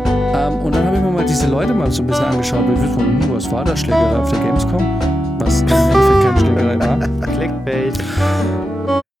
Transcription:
<<
  \new Staff \with { instrumentName = "Tenor saxophone" } { \time 4/4 \key d \major \tempo 4 = 133 b2 r2 | r8 d'8 b4. r4. | r8 e'8 cis'4. r4. | r8 e'8 g'4. r4. |
\key b \minor r2 d'8 fis8 a8 cis'8 | }
  \new Staff \with { instrumentName = "Nylon-string guitar" } { \time 4/4 \key d \major << { <b fis' a'>4. <b fis' a'>4 <b fis' a'>4 <b d' g'>8~ | <b d' g'>4. <g b cis'>4 <g b cis'>4 <fis cis' e'>8~ | <fis cis' e'>4. <fis cis' e'>4 <fis cis' e'>8 <fis cis' e'>4 | <g b e'>8 r8 <g b e'>8 r8 <ais e' g'>8 <ais e' g'>8 <ais e' g'>4 |
\key b \minor <e a d'>8 r8 <e a d'>4. <e a d'>4. | } \\ { g2 d2 | e2 a,2 | d2 a,2 | cis2 fis2 |
b,2 fis,2 | } >> }
  \new Staff \with { instrumentName = "Upright bass" } { \clef bass \time 4/4 \key d \major g,,4. d,8 d,4 d,4 | e,,4. b,,8 a,,4 e,4 | d,4. a,,8 a,,4 d,4 | cis,4. g,8 fis,4 cis,4 |
\key b \minor b,,4. fis,8 fis,4 fis,4 | }
  \new DrumStaff \with { instrumentName = "Drums" } \drummode { \time 4/4 <hh bd ss>8 hh8 hh8 <hh bd ss>8 <hh bd>8 hh8 <hh ss>8 <hh bd>8 | <hh bd>8 hh8 <hh ss>8 <hh bd>8 <hh bd>8 hh8 <hh ss>8 <hh bd>8 | <hh bd ss>8 hh8 hh8 <hh bd ss>8 <hh bd>8 hh8 <hh ss>8 <hh bd>8 | <hh bd>8 hh8 <hh ss>8 <hh bd>8 <hh bd>8 hh8 <hh ss>8 <hh bd>8 |
r4 r4 r4 r4 | }
>>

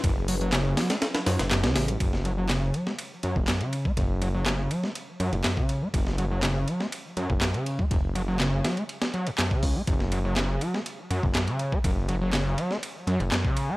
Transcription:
<<
  \new Staff \with { instrumentName = "Analog synth pad" } { \time 4/4 \key fis \minor \tempo 4 = 122 <fis cis' e' gis' b'>1 | r1 | r1 | r1 |
r1 | r1 | r1 | }
  \new Staff \with { instrumentName = "Acid bass" } { \clef bass \time 4/4 \key fis \minor fis,16 r16 fis16 fis16 cis8 fis16 a16 r8 fis16 fis,16 fis,16 cis8 a16 | fis,16 r16 fis16 fis16 cis8 fis16 a16 r8 fis16 fis,16 fis,16 cis8 a16 | fis,16 r16 fis16 fis16 cis8 fis16 a16 r8 fis16 fis,16 fis,16 cis8 a16 | fis,16 r16 fis16 fis16 cis8 fis16 a16 r8 fis16 fis,16 fis,16 cis8 a16 |
fis,16 r16 fis16 fis16 cis8 fis16 a16 r8 fis16 fis,16 fis,16 cis8 a16 | fis,16 r16 fis16 fis16 cis8 fis16 a16 r8 fis16 fis,16 fis,16 cis8 a16 | fis,16 r16 fis16 fis16 cis8 fis16 a16 r8 fis16 fis,16 fis,16 cis8 a16 | }
  \new Staff \with { instrumentName = "Detuned saw bass" } { \clef bass \time 4/4 \key fis \minor fis,,4. r4 fis,16 fis,,8 cis,16 a,,8 | fis,,4. r4 fis,16 fis,,16 r4 | fis,,4. r4 fis,16 fis,,16 r4 | fis,,4. r4 fis,16 fis,,16 r4 |
fis,,4. r2 cis,16 r16 | fis,,4. r4 fis,16 fis,,16 r4 | fis,,4. r4 fis,16 fis,,16 r4 | }
  \new DrumStaff \with { instrumentName = "Drums" } \drummode { \time 4/4 <hh bd cymr>8 <hho cymr>16 hh16 <hc hh cymr sn>8 <hho cymr sn>16 <hh cymr sn>16 <hh cymr sn>16 <cymr sn>16 <hho cymr sn>16 <hh cymr sn>16 <hc hh cymr sn>16 <cymr sn>16 <hho cymr sn>16 <hh cymr>16 | <bd cymr>16 sn16 cymr8 <hc cymr sn>8 cymr16 sn16 cymr8 cymr16 bd16 <hc cymr sn>16 cymr16 cymr16 bd16 | <bd cymr>8 cymr8 <hc cymr sn>8 cymr16 sn16 cymr8 cymr16 cymr16 <hc cymr sn>16 bd16 cymr8 | <bd cymr>16 sn16 cymr8 <hc cymr sn>8 cymr16 sn16 cymr8 cymr16 bd16 <hc cymr sn>16 cymr16 cymr16 bd16 |
<bd cymr>8 cymr8 <hc cymr sn>8 <cymr sn>16 cymr16 cymr16 <cymr sn>16 cymr16 cymr16 <hc cymr sn>16 bd16 <hho bd>8 | <bd cymr>16 sn16 cymr8 <hc cymr sn>8 cymr16 sn16 cymr8 cymr16 bd16 <hc cymr sn>16 cymr16 cymr16 bd16 | <bd cymr>8 cymr8 <hc cymr sn>8 cymr16 sn16 cymr8 cymr16 cymr16 <hc cymr sn>16 bd16 cymr8 | }
>>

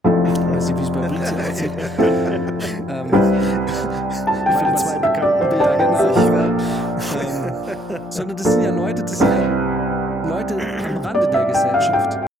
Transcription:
<<
  \new Staff \with { instrumentName = "Felt piano" } { \time 4/4 \key c \major \tempo 4 = 79 << { r1 | r4. a''16 g''16 g''8 e''16 d''16 c''16 <c'' d'' a''>16 <b' g''>16 <g' e''>16~ | <g' e''>16 r2. r8. | r2 r8 d''16 e''16 g''16 f''16 g''8 | } \\ { <f c' e' a'>2~ <f c' e' a'>8 <f c' e' a'>4. | <g c' e' b'>1 | <f bes d' a'>2. <f bes d' a'>4 | <g c' e' b'>1 | } >> }
  \new Staff \with { instrumentName = "Felt piano" } { \clef bass \time 4/4 \key c \major <f,, f,>1 | <c, c>1 | <bes,, bes,>1 | <c, c>1 | }
>>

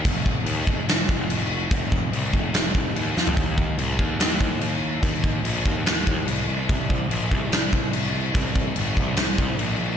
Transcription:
<<
  \new Staff \with { instrumentName = "Picked electric bass" } { \clef bass \time 4/4 \key c \minor \tempo 4 = 145 f,,4 ees,8 f,,8 f,,8 f,,8 f,,4 | f,,4 c,8 f,,8 f,,8 f,,8 ees,8 f,8 | ees,4 c,8 ees,8 ees,8 ees,8 ees,4 | ees,4 bes,,8 ees,8 ees,8 ees,8 c,8 c,8 |
c,4 bes,,8 c,8 c,8 c,8 c,4 | c,4 g,,8 c,8 c,8 c,8 bes,,8 bes,,8 | }
  \new DrumStaff \with { instrumentName = "Drums" } \drummode { \time 4/4 <cymc bd>8 bd8 cymc8 bd8 <cymc sn>8 bd8 cymc4 | <cymc bd>8 bd8 cymc8 bd8 <cymc sn>8 bd8 cymc8 sn16 tomfh16 | <cymc bd>8 bd8 cymc8 bd8 <cymc sn>8 bd8 cymc4 | <cymc bd>8 bd8 cymc8 bd8 <cymc sn>8 bd8 cymc4 |
<cymc bd>8 bd8 cymc8 bd8 <cymc sn>8 bd8 cymc4 | <cymc bd>8 bd8 cymc8 bd8 <cymc sn>8 bd8 cymc4 | }
>>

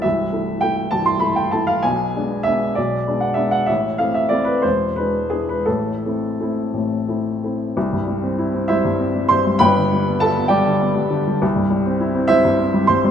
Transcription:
<<
  \new Staff \with { instrumentName = "Upright piano" } { \time 6/8 \key a \minor \tempo 4. = 65 e''4 g''8 a''16 c'''16 b''16 g''16 a''16 f''16 | gis''4 e''8 d''8. fis''16 e''16 fis''16 | e''8 f''16 e''16 d''16 b'16 c''8 b'8 gis'16 b'16 | a'4. r4. |
\key c \major r4. <e' c'' e''>4 <c'' c'''>8 | <b' g'' b''>4 <a' a''>8 <g' d'' g''>4. | r4. <e' c'' e''>4 <c'' c'''>8 | }
  \new Staff \with { instrumentName = "Upright piano" } { \time 6/8 \key a \minor <c,, c,>8 <a e'>8 <a e'>8 <c,, c,>8 <a e'>8 <a e'>8 | <b,, b,>8 <gis b d'>8 <gis b d'>8 <b,, b,>8 <gis b d'>8 <gis b d'>8 | <a,, a,>8 <a c' e'>8 <a c' e'>8 <e,, e,>8 <gis d' e'>8 <gis d' e'>8 | <a,, a,>8 <a c' e'>8 <a c' e'>8 <a,, a,>8 <a c' e'>8 <a c' e'>8 |
\key c \major c,16 g,16 g16 c'16 e'16 c'16 g16 g,16 c'16 g16 g,16 g16 | <g,, g,>16 d16 g16 b16 f'16 b16 g16 d16 b16 g16 d16 g16 | c,16 g,16 g16 c'16 e'16 c'16 g16 g,16 c'16 g16 g,16 g16 | }
>>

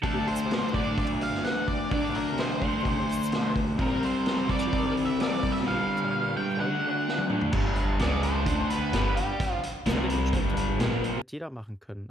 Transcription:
<<
  \new Staff \with { instrumentName = "Lead electric guitar" } { \time 4/4 \key d \dorian \tempo 4 = 128 a'8 c''4 d''8 d''8 f''8 fis''8 d''8 | d''8 bes'8 c''2~ c''8 r8 | bes'8 c''4 d''8~ \tuplet 3/2 { d''8. r16 e''8 d''4 e''8 } | f''4. g''8 fis''4. r8 |
r4 d''8 c''4 b'4 g'8~ | g'8 r2. r8 | }
  \new Staff \with { instrumentName = "Lead electric guitar" } { \time 4/4 \key d \dorian r1 | r1 | r1 | r1 |
r4 gis'8 d'4 b4 g8~ | g8 r2. r8 | }
  \new Staff \with { instrumentName = "Overdriven electric guitar" } { \clef bass \time 4/4 \key d \dorian <d a d'>4. <d a d'>2~ <d a d'>8 | <d a d'>4. <d a d'>2~ <d a d'>8 | <c g c'>4. <c g c'>2~ <c g c'>8 | <g, d g>4. <g, d g>8 <d a d'>4. <d a d'>8 |
<g, d g>4 <cis gis cis'>4 <d a d'>4 <g, d g>8 r8 | r4 <c g c'>4 <g, d g>4 <bes, f bes>4 | }
  \new Staff \with { instrumentName = "Upright bass" } { \clef bass \time 4/4 \key d \dorian r1 | r1 | r1 | r1 |
g,,4 cis,4 d,4 g,,8 r8 | r4 c,4 g,,4 bes,,4 | }
  \new DrumStaff \with { instrumentName = "Drums" } \drummode { \time 4/4 <hho bd>8 hho8 <hho sn>8 <hho bd>8 <hho bd>8 hho16 sn16 <hho sn>8 <hho bd>8 | <hho bd>8 hho8 <hho sn>8 <hho bd>8 <hho bd>8 hho8 <hho sn>8 <hho bd>8 | <hho bd>8 hho8 <hho sn>8 <hho bd>8 <hho bd>8 hho8 <hho sn>8 <hho bd>16 sn16 | r4 r4 r4 sn16 tommh16 toml16 tomfh16 |
<cymc bd>8 hh8 <hh sn>8 hh8 <hh bd>8 hh8 <hh sn>8 hh8 | <hh bd>8 hh8 <hh sn>8 hh8 <hh bd>8 hh8 <hh sn>8 hh8 | }
>>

